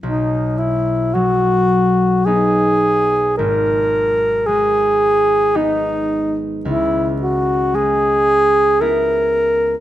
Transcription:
<<
  \new Staff \with { instrumentName = "Alto saxophone" } { \time 3/4 \key b \major \tempo 4 = 55 dis'8 e'8 fis'4 gis'4 | ais'4 gis'4 dis'8. r16 | e'8 fis'8 gis'4 ais'4 | }
  \new Staff \with { instrumentName = "Harp" } { \time 3/4 \key b \major b,,4 fis4 <b dis'>4 | gis,,4 gis4 <b dis'>4 | cis,4 gis4 <b e'>4 | }
>>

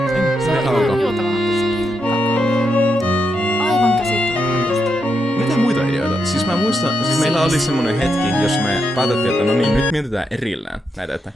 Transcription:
<<
  \new Staff \with { instrumentName = "Violin" } { \time 6/8 \key bes \minor \tempo 4. = 61 r2. | r2. | r2. | ges'''2. |
aes'''4. ges'''16 f'''16 ees'''16 f'''16 ges'''16 aes'''16 | }
  \new Staff \with { instrumentName = "Violin" } { \time 6/8 \key bes \minor r2. | bes'8 c''8 des''8 ees''8 f''8 ges''8 | f''8 ees''8 des''16 c''16 bes'4. | ees''2. |
f''16 ges''16 aes''16 ges''16 f''16 ees''16 des''4. | }
  \new Staff \with { instrumentName = "Viola" } { \time 6/8 \key bes \minor c''8 bes'8 aes'16 g'16 f'4. | des'4. ges'4. | f'4. des'4. | ees'16 f'16 ees'16 des'16 c'16 des'16 ees'8. f'16 ges'16 aes'16 |
des'8 ees'8 f'8 ges'8 aes'8 bes'8 | }
  \new Staff \with { instrumentName = "Cello" } { \clef bass \time 6/8 \key bes \minor c4. aes,4. | bes,4. ges,8 aes,8 bes,8 | a,8 c8 a,8 bes,8 c8 des8 | ges,8 aes,8 bes,8 c8 des8 ees8 |
f8 des8 c8 bes,8 ees8 des8 | }
>>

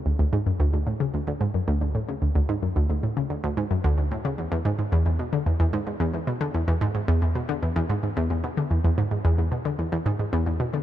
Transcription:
\new Staff \with { instrumentName = "Synth arpeggio sound" } { \clef bass \time 4/4 \key e \mixolydian \tempo 4 = 111 d,16 d,16 gis,16 fis,16 d,16 d,16 a,16 cis16 d,16 d,16 gis,16 fis,16 d,16 d,16 a,16 cis16 | d,16 d,16 gis,16 fis,16 d,16 d,16 a,16 cis16 d,16 d,16 gis,16 fis,16 d,16 d,16 a,16 cis16 | e,16 e,16 gis,16 gis,16 e,16 e,16 b,16 d16 e,16 e,16 gis,16 gis,16 e,16 e,16 b,16 d16 | e,16 e,16 gis,16 gis,16 e,16 e,16 b,16 d16 e,16 e,16 gis,16 gis,16 e,16 e,16 b,16 d16 |
e,16 e,16 gis,16 gis,16 e,16 e,16 b,16 d16 e,16 e,16 gis,16 gis,16 e,16 e,16 b,16 d16 | }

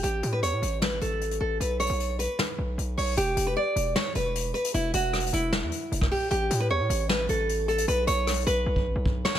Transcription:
<<
  \new Staff \with { instrumentName = "Nylon-string guitar" } { \time 4/4 \key e \dorian \tempo 4 = 153 g'8. b'16 cis''4 b'8 a'4 a'8 | b'8 cis''4 b'2 cis''8 | g'8. b'16 d''4 cis''8 b'4 b'8 | e'8 fis'4 e'2 g'8 |
g'8. b'16 cis''4 b'8 a'4 a'8 | b'8 cis''4 b'2 cis''8 | }
  \new Staff \with { instrumentName = "808-style bass" } { \clef bass \time 4/4 \key e \dorian a,,8 a,8 e,16 a,16 a,,4 a,,4 a,,8 | b,,8. b,,4 r8. b,,8 b,,8 b,,8 | e,,8 e,,8 r8 e,,8 r8 e,,4 r8 | e,,8 e,,4 e,,8. e,16 r8 e,,8 r8 |
a,,8 a,8 e,16 a,16 a,,4 a,,4. | b,,8 b,,4 b,,8 b,,8 a,,16 b,,8. r8 | }
  \new DrumStaff \with { instrumentName = "Drums" } \drummode { \time 4/4 hh8 hh8 hh8 hh8 <hh sn>8 hh8 hh16 hh8. | \tuplet 3/2 { hh16 r16 r16 hh16 hh16 hh16 } hh8 hh8 <hh sn>4 hh8 hho8 | hh8 hh8 r8 hh8 sn8 hh8 hh8 hh16 hh16 | hh8 hh8 \tuplet 3/2 { <hh ss>16 hh16 hh16 hh16 r16 r16 } sn8 hh8 hh16 <bd ss>16 hho8 |
hh8 hh8 r8 hh8 sn8 hh8 hh8 hh16 hh16 | hh8 hh8 \tuplet 3/2 { <hh ss>16 hh16 hh16 hh16 r16 r16 } r16 bd8. bd8 sn16 sn16 | }
>>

